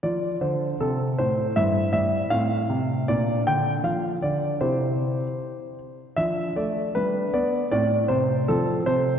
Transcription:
<<
  \new Staff \with { instrumentName = "Grand piano" } { \time 2/4 \key f \major \tempo 4 = 78 << { d''8 c''8 a'8 c''8 | e''8 e''8 f''4 | d''8 g''8 f''8 d''8 | c''4. r8 |
\key d \dorian e''8 d''8 b'8 d''8 | d''8 c''8 a'8 c''8 | } \\ { f'2 | e'4 c'4 | d'2 | r2 |
d'4 d'4 | c'4 c'4 | } >> }
  \new Staff \with { instrumentName = "Grand piano" } { \clef bass \time 2/4 \key f \major f8 d8 c8 a,8 | g,8 g8 a,8 c8 | bes,8 d8 f8 d8 | <c e' g'>4 r4 |
\key d \dorian f8 a8 g8 b8 | a,8 c8 f8 c8 | }
>>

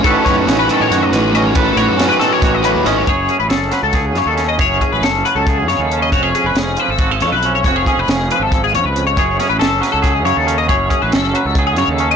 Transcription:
<<
  \new Staff \with { instrumentName = "Clean electric guitar" } { \time 7/8 \key fis \dorian \tempo 4 = 138 a'8 cis''16 a'8 b'16 a'16 cis''8 dis''16 b'8 dis''16 cis''16 | a'8 cis''16 a'8 b'16 a'16 cis''8 dis''16 b'8 dis''16 cis''16 | cis''8 gis'16 b'16 a'8 b'16 a'8 gis'16 cis''16 a'8 dis''16 | cis''8 gis'16 b'16 a'8 b'16 a'8 gis'16 cis''16 a'8 dis''16 |
cis''8 gis'16 b'16 gis'8 b'16 a'8 gis'16 cis''16 b'8 cis''16 | cis''8 gis'16 b'16 gis'8 b'16 a'8 gis'16 cis''16 b'8 cis''16 | cis''8 gis'16 b'16 a'8 b'16 a'8 gis'16 cis''16 a'8 dis''16 | cis''8 gis'16 b'16 a'8 b'16 a'8 gis'16 cis''16 a'8 dis''16 | }
  \new Staff \with { instrumentName = "Overdriven electric guitar" } { \time 7/8 \key fis \dorian <a dis' fis' b'>8 <dis' fis' b'>8 <a dis' fis' b'>8 <dis' fis' b'>4 <dis' fis' b'>8 <a dis' fis' b'>8 | <a dis' fis' b'>8 <dis' fis' b'>8 <a dis' fis' b'>8 <dis' fis' b'>4 <dis' fis' b'>8 <a dis' fis' b'>8 | r2. r8 | r2. r8 |
r2. r8 | r2. r8 | r2. r8 | r2. r8 | }
  \new Staff \with { instrumentName = "Clean electric guitar" } { \time 7/8 \key fis \dorian << { <dis cis' fis' b'>8 fis'8 cis'4 fis'4 cis'8 | b'8 fis'8 cis'4 fis'4 cis'8 | gis'8 cis'4. gis'4 cis'8 | gis'8 cis'4. gis'4 cis'8 |
fis'16 gis'16 cis'4. fis'16 a'8. cis'8 | fis'16 gis'16 cis'2. | gis'8 cis'4. gis'4 cis'8 | gis'8 cis'4. gis'4 cis'8 | } \\ { a,4. dis4 a,4 | a,4. dis4 a,4 | fis,4. fis4 cis4 | fis,4. fis4 cis4 |
eis,4. eis4 eis,4 | eis,4. eis4. eis,8 | fis,4. fis4 cis4 | fis,4. fis4 cis4 | } >> }
  \new Staff \with { instrumentName = "Fingered electric bass" } { \clef bass \time 7/8 \key fis \dorian a,,16 r16 fis,8 a,,8 r16 a,16 fis,8 a,,4~ | a,,8 a,,16 fis,8 r8. a,,8. dis,16 gis,,8 | fis,,8 r16 a,,16 fis,,8 r16 cis,8. fis,16 dis,8. | fis,,8 r16 a,,16 fis,,8 r16 cis,8. fis,16 dis,8. |
eis,,8 r16 eis,,16 eis,,8 r16 gis,,8. eis,16 b,,8. | eis,,8 r16 eis,,16 eis,,8 r16 gis,,8. eis,16 cis,8. | fis,,8 r16 a,,16 fis,,8 r16 cis,8. fis,16 dis,8. | fis,,8 r16 a,,16 fis,,8 r16 cis,8. fis,16 dis,8. | }
  \new DrumStaff \with { instrumentName = "Drums" } \drummode { \time 7/8 <hh bd>8 <hh bd sn>8 <hh sn>8 hh8 <hh sn>8 <hh sn>8 hh8 | <hh bd>8 hh8 <hh sn>8 <hh sn>8 <hh bd>8 hh8 <hh sn>8 | <hh bd>8 hh8 <hh sn>8 <hh sn>8 <hh bd sn>8 <hh sn>8 <hh sn>8 | <hh bd>8 <hh bd>8 <hh sn>8 hh8 <hh bd>8 <hh sn>8 hh8 |
<hh bd>8 hh8 <hh sn>8 hh8 <hh bd>8 <hh sn>8 hh8 | <hh bd>8 <hh bd>8 <hh sn>8 hh8 <hh bd>8 hh8 hh8 | <hh bd>8 <hh sn>8 <hh sn>8 <hh sn>8 <hh bd>8 hh8 hh8 | <hh bd>8 <hh bd>8 <hh sn>8 hh8 <hh bd>8 <hh sn>8 hh8 | }
>>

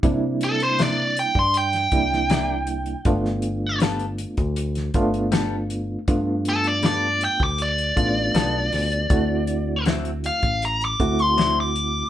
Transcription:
<<
  \new Staff \with { instrumentName = "Lead electric guitar" } { \time 4/4 \key g \mixolydian \tempo 4 = 79 r8 a'16 c''16 d''8 g''16 c'''16 g''2~ | g''4 r2. | r8 a'16 d''16 d''8 g''16 d'''16 d''2~ | d''4 r8 f''8 bes''16 d'''8 c'''8 d'''8. | }
  \new Staff \with { instrumentName = "Reed electric piano" } { \time 4/4 \key g \mixolydian <g bes d' e'>2 r8 <g bes d' e'>4. | <a b d' f'>2 r8 <a b d' f'>4. | <a b d' f'>2 r8 <a b d' f'>4. | <a c' e' fis'>2 r8 <a c' e' fis'>4. | }
  \new Staff \with { instrumentName = "Clean electric guitar" } { \time 4/4 \key g \mixolydian r4 <c bes d' e'>8 r4. <c bes d' e'>8 r8 | r4 <g b f' a'>8 r4. <g b f' a'>8 r8 | r4 <g b f' a'>8 r4. <g b f' a'>8 r8 | r4 <d fis c' e'>8 r4. <d fis c' e'>8 r8 | }
  \new Staff \with { instrumentName = "Fingered electric bass" } { \clef bass \time 4/4 \key g \mixolydian c4.~ c16 g,8. c,4. | g,,4.~ g,,16 d,8. g,,4. | g,4.~ g,16 d,8. a,,8 b,,8 d,8 | d,4.~ d,16 a,,8. d,4. | }
  \new DrumStaff \with { instrumentName = "Drums" } \drummode { \time 4/4 <hh bd>8 hh16 hh16 <hh sn>8 hh16 bd16 hh16 <hh sn>16 <hh bd>16 sn16 <hh sn>8 hh16 hh16 | <hh bd>16 sn16 hh8 <hh sn>16 hh16 hh16 <hh bd>16 hh16 <hh sn>16 <hh bd>16 hh16 <hh sn>8 hh8 | <hh bd>8 hh16 hh16 <hh sn>8 hh16 bd16 hh16 hh16 <hh bd>8 <hh sn>8 <hho sn>16 hh16 | <hh bd>8 hh8 <hh sn>16 hh16 hh16 <hh bd>16 hh16 hh16 <hh bd>16 hh16 <hh sn>8 hh8 | }
>>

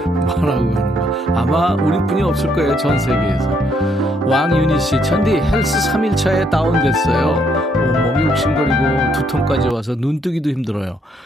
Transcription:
<<
  \new Staff \with { instrumentName = "Steel pan" } { \time 4/4 \key g \mixolydian \tempo 4 = 148 a'2 r2 | r4. d''8 d''8 e''8 f''8 e''8~ | e''8 d''8 c''8 r4 g''8 c''8 d''8 | e''8 d''4 f''8 g''4. r8 |
r8 g''8 a''8 d''8 c''8 d''8 c''8 e''8 | \tuplet 3/2 { f''8 e''8 d''8 f''8 g''8 f''8 } g''4 r4 | }
  \new Staff \with { instrumentName = "Steel pan" } { \time 4/4 \key g \mixolydian r16 <c' f' a'>16 <c' f' a'>16 r16 <c' f' a'>8 r16 <c' f' a'>16 r16 <c' f' a'>16 <c' f' a'>16 r16 <c' f' a'>16 r16 <c' f' a'>8 | r16 <b d' g'>16 <b d' f'>16 r16 <b d' g'>8 r16 <b d' g'>16 r16 <b d' g'>16 <b d' g'>16 r16 <b d' g'>16 r16 <b d' g'>8 | r16 <c' d' g'>16 <c' d' g'>16 r16 <c' d' g'>8 r16 <c' d' e'>16 r16 <c' d' g'>16 <c' d' g'>16 r16 <c' d' g'>16 r16 <c' d' g'>8 | r16 <b d' g'>16 <b d' g'>16 r16 <b d' g'>8 r16 <b d' g'>16 r16 <b d' f'>16 <b d' g'>16 r16 <b d' g'>16 r16 <b d' g'>8 |
r16 <c' e' a'>16 <c' e' a'>16 r16 <c' e' a'>8 r16 <c' e' a'>16 r16 <c' e' g'>16 <c' e' a'>16 r16 <c' e' a'>16 r16 <c' e' a'>8 | r16 <b d' g'>16 <b d' g'>16 r16 <b d' a'>8 r16 <b d' g'>16 r16 <b d' f'>16 <b d' g'>16 r16 <b d' f'>16 r16 <b d' g'>8 | }
  \new Staff \with { instrumentName = "Fingered electric bass" } { \clef bass \time 4/4 \key g \mixolydian f,8. f,16 r16 c,4.~ c,16 f,4 | g,8. g,16 r16 d,4.~ d,16 a,,8 b,,8 | c,8. c,16 r16 g,4.~ g,16 c,4 | g,,8. g,,16 r16 d,4.~ d,16 g,,4 |
a,,8. a,,16 r16 e,4.~ e,16 a,,4 | g,,8. g,,16 r16 d,4.~ d,16 g,,8 f,,8 | }
>>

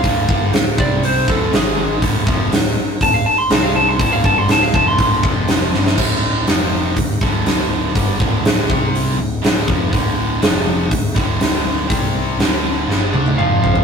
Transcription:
<<
  \new Staff \with { instrumentName = "Lead electric guitar" } { \time 4/4 \key d \minor \tempo 4 = 121 f''4. d''8 c''8 a'8 gis'4 | r2 a''16 f''16 a''16 c'''16 a''16 f''16 a''16 c'''16 | a''16 f''16 a''16 c'''16 a''16 f''16 a''16 c'''16 c'''2 | r1 |
r1 | r1 | r2. f''8 f''8 | }
  \new Staff \with { instrumentName = "Distorted electric guitar" } { \clef bass \time 4/4 \key d \minor <d, a, d>8 <g, d g>8 <d, a,>8 <c g c'>4 <d, a, d>8 <gis, dis gis>4 | <d, a, d>8 <f, c f>8 <d, a,>8 r8 <d, a,>8 r8 <c g c'>4 | <d, a, d>8 <g, d g>8 <d, a,>8 <f, c f>8 <d, a, d>8 <f, c f>4 <g, d g>8 | <d, a, d>4 <f, c f>4 <d, a,>8 <d, a, d>4. |
<g, d g>8 <d, a, d>4 <c g c'>4 <d, a,>8 <d, a, d>8 <f, c f>8 | <d, a, d>4 <f, c f>4 <d, a,>8 <d, a, d>4. | <c g c'>4 <d, a, d>4 <g, d g>8 <d a d'>8 <f, c f>4 | }
  \new Staff \with { instrumentName = "Picked electric bass" } { \clef bass \time 4/4 \key d \minor d,,8 g,,8 d,,8 c,4 d,,8 gis,,4 | d,,8 f,,8 d,,8 r8 d,,8 r8 c,4 | d,,8 g,,8 d,,8 f,,8 d,,8 f,,4 g,,8 | d,,4 f,,4 d,,8 d,,4. |
g,,8 d,,4 c,4 d,,8 d,,8 f,,8 | d,,4 f,,4 d,,8 d,,4. | c,4 d,,4 g,,8 d,8 f,,4 | }
  \new DrumStaff \with { instrumentName = "Drums" } \drummode { \time 4/4 <hho bd>8 bd8 <hho sn>8 bd8 hho8 bd8 <hho sn>4 | <hho bd>8 bd8 <hho sn>4 <hho bd>4 <hho sn>4 | <hho bd>8 bd8 <hho sn>8 bd8 <hho bd>8 bd8 <hho sn>8 sn16 sn16 | <cymc bd>4 <hho sn>4 <hho bd>8 bd8 <hho sn>4 |
<hho bd>8 bd8 <hho sn>8 bd8 hho4 <hho sn>8 bd8 | <hho bd>4 <hho sn>4 <hho bd>8 bd8 <hho sn>4 | <hho bd>4 <hho sn>4 sn8 tommh16 tommh16 toml8 tomfh16 tomfh16 | }
>>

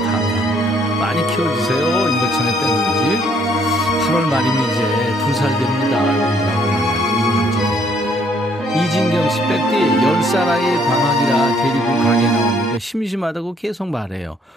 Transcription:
<<
  \new Staff \with { instrumentName = "Violin section" } { \time 4/4 \key aes \dorian \tempo 4 = 57 ces'''8 des'''4 ees'''4. des'''4 | ces'''8 bes''4 aes''8 des'''4 ces'''8 r8 | g''8 a''4 bes''4. aes''4 | }
  \new Staff \with { instrumentName = "Violin section" } { \time 4/4 \key aes \dorian << { ees''4 ees''4 g''4 f''8 ees''8~ | ees''4 ees''4 aes''4 aes''4 | ees''4 c''4 bes'4 bes'4 | } \\ { aes'4 ces''4 bes'2~ | bes'4 aes'4 aes'4 ces''4 | c''4 a'8 g'8 f'2 | } >> }
  \new Staff \with { instrumentName = "Viola section" } { \time 4/4 \key aes \dorian << { ees'4 f'4 ees'2~ | ees'4 ees'8 f'8 f'4 ees'4 | ees'4 f'4 d'4 d'8 f'8 | } \\ { bes4 aes8 ces'8 bes8 aes8 bes4 | ces'4 des'4 ces'8 bes8 aes4 | c'2 d'8 bes4. | } >> }
  \new Staff \with { instrumentName = "Cello section" } { \clef bass \time 4/4 \key aes \dorian aes,2 g,2 | aes,1 | a,2 bes,2 | }
>>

